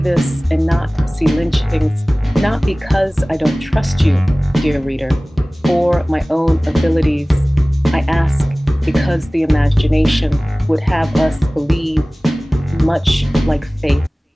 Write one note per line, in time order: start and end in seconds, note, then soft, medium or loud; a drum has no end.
0.00 0.11 C#2 medium
0.04 shaker medium
0.16 0.39 C#2 medium
0.16 snare loud
0.16 shaker medium
0.32 shaker medium
0.44 0.66 D#2 medium
0.44 shaker medium
0.59 shaker soft
0.71 1.50 G#1 loud
0.71 kick loud
0.71 shaker medium
0.87 shaker soft
0.98 kick medium
1.14 shaker medium
1.26 snare loud
1.26 shaker medium
1.42 shaker soft
1.54 1.76 G#1 medium
1.54 kick medium
1.54 shaker soft
1.69 shaker medium
1.81 2.03 G#2 loud
1.81 shaker medium
1.97 shaker medium
2.08 2.31 G#1 medium
2.08 kick medium
2.08 shaker medium
2.23 snare soft
2.23 shaker medium
2.36 2.58 G#1 medium
2.36 snare loud
2.36 shaker medium
2.52 shaker medium
2.63 2.91 A#1 medium
2.63 kick loud
2.63 shaker medium
2.78 shaker medium
2.91 3.69 F#1 loud
2.91 kick loud
2.91 shaker medium
3.06 shaker medium
3.17 kick medium
3.17 shaker medium
3.33 shaker medium
3.45 snare loud
3.45 shaker medium
3.61 shaker soft
3.73 3.95 F#1 medium
3.73 kick medium
3.88 shaker medium
4.00 4.23 F#2 loud
4.00 kick medium
4.00 shaker medium
4.16 shaker medium
4.28 4.50 F#1 loud
4.28 kick medium
4.43 shaker medium
4.55 snare loud
4.55 shaker medium
4.71 shaker medium
4.83 5.05 G#1 medium
4.98 shaker medium
5.10 5.89 D#2 loud
5.10 kick loud
5.10 shaker medium
5.26 shaker medium
5.38 kick medium
5.53 shaker medium
5.64 snare loud
5.64 shaker medium
5.81 shaker soft
5.93 6.15 D#2 medium
5.93 kick medium
5.93 shaker soft
6.08 shaker medium
6.20 6.43 D#3 loud
6.20 shaker medium
6.36 shaker medium
6.48 6.70 D#2 medium
6.48 kick medium
6.48 shaker medium
6.63 snare soft
6.63 shaker medium
6.75 6.98 D#2 medium
6.75 snare loud
6.75 shaker medium
6.91 shaker soft
7.02 7.25 F2 medium
7.02 kick loud
7.02 shaker medium
7.18 shaker medium
7.30 8.09 C#2 loud
7.30 kick loud
7.30 shaker medium
7.45 shaker soft
7.57 kick medium
7.57 shaker medium
7.72 shaker medium
7.85 snare loud
7.85 shaker medium
8.01 shaker soft
8.13 8.35 C#2 loud
8.13 kick medium
8.13 shaker soft
8.27 shaker medium
8.40 8.63 C#3 loud
8.40 kick medium
8.40 shaker medium
8.55 shaker medium
8.67 8.90 C#2 medium
8.67 kick medium
8.67 shaker medium
8.82 snare soft
8.82 shaker medium
8.95 9.17 C#2 medium
8.95 snare loud
8.95 shaker medium
9.10 shaker soft
9.22 9.45 D#2 medium
9.38 shaker medium
9.50 10.28 G#1 loud
9.50 kick loud
9.50 shaker medium
9.65 shaker medium
9.77 kick medium
9.77 shaker medium
9.92 shaker medium
10.05 snare loud
10.05 shaker medium
10.21 shaker soft
10.32 10.55 G#1 medium
10.32 kick medium
10.32 shaker soft
10.48 shaker medium
10.60 10.82 G#2 loud
10.60 shaker medium
10.76 shaker medium
10.87 11.10 G#1 medium
10.87 kick medium
10.87 shaker medium
11.03 snare soft
11.03 shaker medium
11.14 11.37 G#1 medium
11.14 snare loud
11.14 shaker medium
11.30 shaker medium
11.42 11.70 A#1 medium
11.42 kick loud
11.42 shaker medium
11.58 shaker medium
11.70 12.48 F#1 loud
11.70 kick loud
11.70 shaker medium
11.85 shaker medium
11.97 kick medium
11.97 shaker medium
12.12 shaker medium
12.25 snare loud
12.25 shaker medium
12.40 shaker soft
12.52 12.75 F#1 medium
12.52 kick medium
12.52 shaker soft
12.67 shaker medium
12.80 13.02 F#2 loud
12.80 kick medium
12.80 shaker medium
12.95 shaker medium
13.07 13.30 F#1 loud
13.07 kick medium
13.07 shaker medium
13.22 snare soft
13.22 shaker medium
13.34 13.57 F#1 medium
13.34 snare loud
13.34 shaker medium
13.50 shaker medium
13.62 13.84 G#1 medium
13.62 shaker medium
13.77 shaker medium
13.89 14.07 D#2 loud
13.89 kick loud
13.89 shaker medium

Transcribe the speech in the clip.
this and not see lynchings, not because I don't trust you, dear reader, or my own abilities. I ask because the imagination would have us believe much like faith.